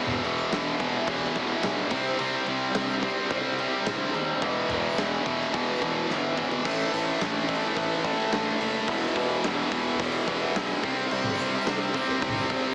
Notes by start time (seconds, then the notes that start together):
Already playing: E1 E2 B2
0.00 E3
0.24 E1 E2 B2 E3, crash
0.52 E1 E2 B2 E3, snare, crash
0.80 E1 E2 B2 E3, kick, crash
1.07 E1 E2 B2 E3, kick, crash
1.35 E1 E2 B2 E3, kick, crash
1.63 B1 E2 B2 E3, snare, crash
1.90 C2 C3 G3 C4, kick, crash
2.19 C2 C3 G3 C4, crash
2.46 C2 C3 G3 C4, crash
2.75 C2 C3 G3 C4, snare, crash
3.03 C3 G3 C4, kick, crash
3.30 C2 C3 G3 C4, kick, crash
3.59 C3 G3 C4, crash
3.86 C2 C3 G3 C4, snare, crash
4.14 D#2 C3 G3 C4, crash
4.42 E1 E2 B2 E3, kick, crash
4.70 E1 E2 B2 E3, crash
4.98 E1 E2 B2 E3, snare, crash
5.25 E1 E2 B2 E3, kick, crash
5.41 snare
5.53 E1 E2 B2 E3, kick, crash
5.81 E1 E2 B2 E3, kick, crash
6.09 G1 E2 B2 E3, snare
6.37 E2 B2 E3, mid tom
6.51 floor tom
6.65 A1 A2 E3 A3, kick, crash
6.92 A1 A2 E3 A3, open hi-hat
7.21 A1 A2 E3 A3, snare, open hi-hat
7.48 A2 E3 A3, kick, open hi-hat
7.76 A1 A2 E3 A3, kick, open hi-hat
8.04 A2 E3 A3, kick, open hi-hat
8.32 A1 A2 E3 A3, snare
8.60 F#1 A2 E3 A3, open hi-hat
8.88 E1 E2 B2 E3, kick, open hi-hat
9.15 E1 E2 B2 E3, kick, open hi-hat
9.44 E1 E2 B2 E3, snare
9.71 E1 E2 B2 E3, kick, open hi-hat
10.00 E1 E2 B2 E3, kick, open hi-hat
10.27 E1 E2 B2 E3, kick, open hi-hat
10.55 B1 E2 B2 E3, snare
10.84 C2 C3 G3 C4, kick, open hi-hat
11.11 C2 C3 G3 C4, crash
11.40 C2 C3 G3 C4, open hi-hat
11.67 C2 C3 G3 C4, snare, open hi-hat
11.94 C3 G3 C4, kick, open hi-hat
12.09 snare
12.22 C2 C3 G3 C4, kick, open hi-hat
12.50 C3 G3 C4, kick, open hi-hat